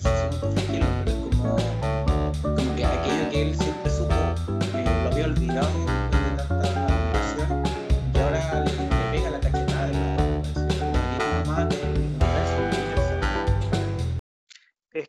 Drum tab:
CC |----------------|----------------|----------------|----------------|
HH |x-x-x-x-x-x-x-x-|x-x-x-x-x-x-x-o-|x-x-x-x-x-x-x-x-|x-x-x-x-x-x-x-x-|
SD |----o-------o---|----o-------o---|----o------oo---|----o-------o---|
BD |o-----o-o-o-----|o-----o-------o-|o-----o-o-o-----|o-----o-o-----o-|

CC |----------------|----------------|x---------------|
HH |x-x-x-x-x-x-x-x-|x-x-x-x-x-x-x-o-|--x-x-x-x-x-x-x-|
SD |----oo-----oo---|----o-------o---|----oo-----oo---|
BD |o-----o-o-o-----|o-----o-------o-|o-----o-o-o-----|